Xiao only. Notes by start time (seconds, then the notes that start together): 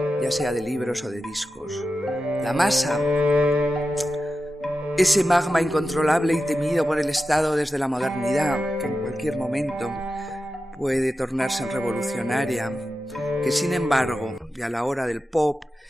Already playing: C5
0.39 A4
0.47 C5
0.53 A4
0.61 C5
0.70 A4
1.59 A4
1.64 G4
1.82 A4
2.03 C5
2.23 D5
2.44 C5
2.85 D5
4.60 D5
4.83 A4
5.00 A4
5.05 G4
5.48 F4
5.67 G4
5.89 A4
5.99 G4 A4
6.34 D5
8.01 G5
8.21 D5
8.43 C5
8.84 A4
9.07 C5
9.26 D5
9.70 G5
11.41 G5
11.62 D5
11.86 C5
12.30 A4
12.43 D5
12.51 C5
13.16 D5
13.37 C5
13.58 A4
14.00 G4
14.13 C5
14.22 A4